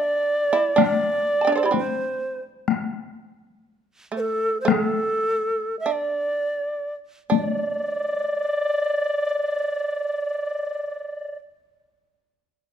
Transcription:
Already playing: D4 D5
0.53 E4
0.76 D4, taiko rim, taiko high
0.83 D5
1.41 G5 A5
1.47 D4 E5
1.52 C5 D5
1.57 A4
1.63 E4 G4
1.71 C4 D4, taiko high
1.78 C5
2.68 taiko rim, taiko high
4.12 A3
4.17 A4 C5
4.61 C5
4.65 A3, taiko rim, taiko high
4.70 G#4
4.82 A4
5.80 E5
5.86 D4
5.92 D5
7.30 D4 D5, taiko high

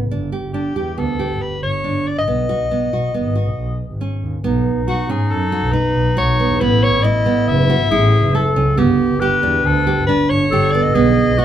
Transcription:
0.11 G1 D4
0.32 G4
0.44 G1
0.53 D4 G4
0.76 E2 G4
0.98 D2 B3 A4
1.19 G4
1.31 G1
1.41 B4
1.63 G1 C#5
1.84 G1 D4
2.07 D5
2.18 G2 D#5
2.28 B1 B3
2.49 F#4
2.61 B1
2.71 B3
2.93 B2 F#4
3.14 G#1 B3
3.35 F#4
3.47 B1
3.57 B1
3.90 G#1
4.01 C#4
4.23 D#2
4.44 B1 B3 D#4
4.76 B1
4.88 F#4
5.09 G#2 C#4 G#4
5.31 F#2 A4
5.52 F#4
5.63 B1
5.72 D#4 B4
5.95 B1
6.17 B1 F#4 C#5
6.40 B3
6.50 E2
6.60 A1 B3 E4 B4
6.83 C#5
6.93 A1
7.03 E4 D#5
7.26 A2 B3
7.47 F#1 E5
7.70 F#4
7.81 A1
7.91 A1 E4 G#4
8.24 F#1
8.34 A4
8.56 C#2 C#4
8.78 G1 B3 G4
9.12 G1
9.20 G4 B4
9.43 E2 D4
9.65 D2 A4
9.87 G4
9.98 G1
10.07 D4 B4
10.29 G1 C#5
10.51 G1 G4 A4
10.71 B3 D5
10.82 A1 D#5
10.94 B1 B3 G#4
11.28 B1
11.38 F#4

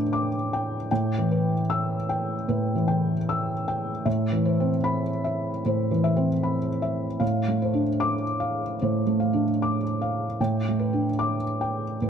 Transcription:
Already playing: A2 A3 D4 B4 G5 D6
0.13 D6
0.53 G5
0.91 A2 G5
1.18 E3
1.31 B4
1.70 E6
2.09 G5
2.49 A2 B4
2.75 E3
2.88 G5
3.29 E6
3.68 G5
4.06 A2 E5
4.32 E3
4.45 C5
4.60 C4
4.84 B5
5.24 E5
5.65 A2 C5
5.91 E3
6.04 E5
6.16 C4
6.43 B5
6.82 E5
7.20 A2 F5
7.48 A3
7.62 C5
7.74 D4
8.00 D6
8.40 F5
8.82 A2 C5
9.06 A3
9.20 F5
9.33 D4
9.62 D6
10.02 F5
10.40 A2 G5
10.68 A3
10.79 B4
10.93 D4
11.19 D6
11.61 G5
12.02 A2 B4

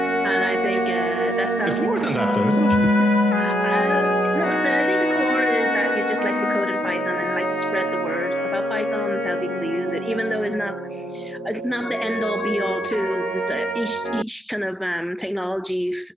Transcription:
Already playing: F#2 A#3 C#4 F#4 F#5
0.40 A#3
0.97 A#3
1.58 G#3
2.18 B2 F#3 G#3 B4 B5
2.77 F#3
3.31 F#3 G#4 G#5
4.42 B3 D#4 F#4 F#5
5.59 A#3 C#4
6.18 G#3 B3 D#4 D#5
6.83 C#3 F#3 A#3 D#4 D#5
8.10 A#3 C#4 C#5
9.39 F#3
10.59 F3
11.80 F#2 A#3 C#5 C#6
12.38 A#3
12.93 F#2 A#3 A#4 A#5
13.49 A#3
14.04 F#2 A#3 C#4 G#4 G#5

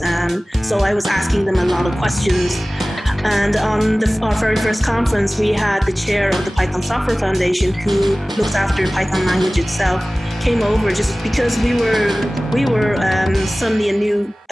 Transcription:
0.04 A1, snare, closed hi-hat
0.29 closed hi-hat
0.54 A2, kick, closed hi-hat
0.79 kick, closed hi-hat
1.04 snare, closed hi-hat
1.16 E2
1.30 kick, closed hi-hat
1.55 A2, kick, snare
1.67 C2, snare
1.79 high tom
1.92 mid tom
2.04 C2, mid tom
2.17 floor tom
2.29 A1, kick, crash
2.55 closed hi-hat
2.66 G1
2.80 snare, closed hi-hat
3.06 G1, kick, closed hi-hat
3.31 closed hi-hat
3.42 G1
3.56 closed hi-hat
3.80 A1, closed hi-hat
4.06 A1, kick, closed hi-hat
4.31 kick, snare, closed hi-hat
4.42 G1
4.56 snare, closed hi-hat
4.81 G1, kick, closed hi-hat
5.06 kick, closed hi-hat
5.18 G1
5.31 closed hi-hat
5.56 A1, closed hi-hat
5.81 A1, kick, closed hi-hat
6.07 closed hi-hat
6.18 G1
6.32 snare, closed hi-hat
6.57 G1, kick, closed hi-hat
6.82 closed hi-hat
6.95 G1
7.09 closed hi-hat
7.34 A1, closed hi-hat
7.60 A1, kick, closed hi-hat
7.87 snare
8.01 G1, snare
8.29 snare
8.42 G1, snare
8.70 kick, snare
8.82 G1, snare
9.13 snare
9.25 A1, snare
9.42 snare
9.55 A1, kick, crash
9.86 kick, crash
10.01 crash
10.15 kick, crash
10.30 crash
10.45 kick, crash
10.61 crash
10.75 kick, crash
10.90 crash
11.04 kick, crash
11.19 crash
11.33 kick, crash
11.49 crash
11.63 kick, crash
11.78 crash
11.93 snare
12.08 snare
12.22 high tom
12.37 high tom
12.52 mid tom
12.67 mid tom
12.82 mid tom
12.96 mid tom
13.12 floor tom
13.26 floor tom
13.35 A1, kick, snare, crash

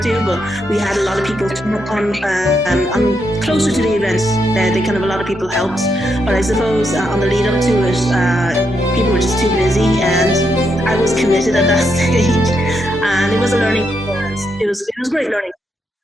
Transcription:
Already playing: F#1 F#2 C4 D4 B4
0.10 A4 F#5
0.35 G1 G2 B3 D4 G4 F5
0.62 A3 F4
0.88 C2 C3 G3 C4 F4 E5
1.40 G3 C4 E4 E5
2.44 D2 D3 D4 D5
2.69 C2 C3 C4 C5
2.95 B1 B2 B3 B4
3.20 A1 A2 A3 A4
3.46 G1 G2 G3 G4
3.73 E1 E2 E3 E4
3.99 A1 A2 A3 A4
5.52 G1 G2 B3 D4 E5 G5
5.78 D5
6.02 B1 B2 C5
6.29 B4
6.53 A1 A2 C4 D4 A4 F#5
6.80 F#4
7.05 B1 B2 B3 D4 B4 G5
8.54 B1 B2 G3 F4 D5 G5
8.79 C5
9.05 B4
9.30 A4
9.54 C2 C3 E4 G4
9.80 E4
10.04 E1 E2 C4 G4 E5
10.30 D5
10.56 C5
10.81 B4
11.05 A#4
11.29 G4
11.54 F1 F2 F4 D5 A5
11.80 C5
12.06 B4
12.30 A4
12.46 C5
12.57 D4 A4 B4
12.84 A4
13.09 G1 G2 G4 B4 D6
13.64 E6
13.90 D6
14.17 C6
14.43 B5

